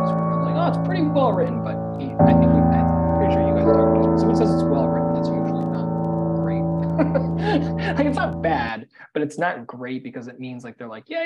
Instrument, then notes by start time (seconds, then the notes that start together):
grand piano
Already playing: A1 A3 C#4 A4 C#5 A5 C#6
2.19 A1 E2
3.65 E4 A4
3.69 C#5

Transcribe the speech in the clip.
the script. I was like, oh, it's pretty well written, but I think we. I'm pretty sure you guys talked about this. When someone says it's well written, that's usually not great. like it's not bad, but it's not great because it means like they're like, yeah,